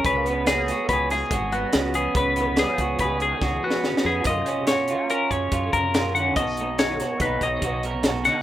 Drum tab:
HH |x--x--x--x--x--x--x--x--x--x--|x--x--x--x--x--x--------------|x--x--x--x--x--x--x--x--x--x--|x--x--x--x--x--x--x--x--x--x--|
SD |------o--o-----o--------o-----|------o-----------o---o-o-o---|------o-----------------o-----|------o--o--------------o--o--|
BD |o-----------o-----o-----------|o--------o--o-----o-----------|o--------------o--o--o--------|o-----------o--o--o-----------|